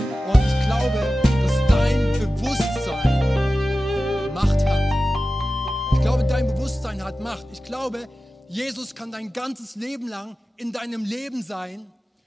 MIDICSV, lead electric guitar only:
0, 0, Header, 1, 2, 480
1, 0, Start_track
1, 0, Key_signature, -3, "minor"
1, 0, Tempo, 449438
1, 368, Time_signature, 3, 2, 24, 8
1, 3730, Tempo, 469116
1, 5170, Tempo, 508475
1, 6130, Tempo, 530504
1, 11239, End_track
2, 0, Start_track
2, 0, Title_t, "Lead electric guitar"
2, 0, Program_c, 0, 29
2, 369, Note_on_c, 0, 79, 86
2, 833, Note_off_c, 0, 79, 0
2, 863, Note_on_c, 0, 75, 78
2, 1088, Note_off_c, 0, 75, 0
2, 1096, Note_on_c, 0, 72, 84
2, 1324, Note_off_c, 0, 72, 0
2, 1333, Note_on_c, 0, 70, 82
2, 1563, Note_off_c, 0, 70, 0
2, 1591, Note_on_c, 0, 72, 79
2, 1812, Note_off_c, 0, 72, 0
2, 1835, Note_on_c, 0, 70, 84
2, 2287, Note_off_c, 0, 70, 0
2, 2636, Note_on_c, 0, 79, 107
2, 2777, Note_off_c, 0, 79, 0
2, 2795, Note_on_c, 0, 77, 84
2, 2937, Note_off_c, 0, 77, 0
2, 2945, Note_on_c, 0, 70, 81
2, 3092, Note_off_c, 0, 70, 0
2, 3122, Note_on_c, 0, 79, 89
2, 3261, Note_off_c, 0, 79, 0
2, 3275, Note_on_c, 0, 77, 92
2, 3417, Note_off_c, 0, 77, 0
2, 3433, Note_on_c, 0, 70, 87
2, 3577, Note_off_c, 0, 70, 0
2, 3596, Note_on_c, 0, 67, 96
2, 4502, Note_off_c, 0, 67, 0
2, 4936, Note_on_c, 0, 79, 91
2, 5170, Note_off_c, 0, 79, 0
2, 5182, Note_on_c, 0, 82, 80
2, 5402, Note_off_c, 0, 82, 0
2, 5410, Note_on_c, 0, 84, 77
2, 5637, Note_off_c, 0, 84, 0
2, 5649, Note_on_c, 0, 84, 78
2, 5880, Note_off_c, 0, 84, 0
2, 5908, Note_on_c, 0, 84, 87
2, 6136, Note_off_c, 0, 84, 0
2, 11239, End_track
0, 0, End_of_file